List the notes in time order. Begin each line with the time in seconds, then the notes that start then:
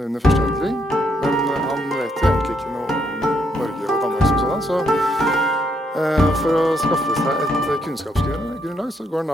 0.25 G4, frame drum, tombak dum
0.59 tombak ka
0.90 A4, tombak tek, frame drum
1.23 A#4, tombak tek, frame drum
1.32 A#4
1.39 A#4
1.48 A#4
1.56 A#4, tombak tek, frame drum
1.63 A#4
1.70 A#4
1.77 A#4
1.91 C5
2.16 A#4
2.23 A4, frame drum, tombak dum
2.57 tombak ka
2.89 A#4, tombak tek, frame drum
3.22 A4, tombak tek, frame drum
3.55 tombak tek, frame drum
3.89 G4
4.20 G4, tombak dum, frame drum
4.53 tombak ka
4.79 G4
4.86 A4, tombak tek, frame drum
5.19 A#4, tombak tek, frame drum
5.27 C5
5.33 A#4
6.18 D5, frame drum, tombak dum
6.26 D5
6.35 D5
6.42 D5
6.49 D5, tombak ka
6.58 D5
6.65 D5
6.71 D5
6.80 D5, tombak tek, frame drum
6.86 D5
6.94 D5
7.01 D5
7.09 D5
7.16 D5, tombak tek, frame drum
7.25 D5
7.31 D5
7.40 D5
7.47 D5, tombak tek, frame drum
7.54 D5
7.62 D5
7.67 tombak ka
7.84 tombak tek
7.99 tombak ka
8.15 D5, tombak dum, frame drum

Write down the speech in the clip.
under første verdenskrig, men han vet jo egentlig ikke noe om Norge og Danmark som sådan. Så eh, for å skaffe seg et kunnskapsgrunnlag så går han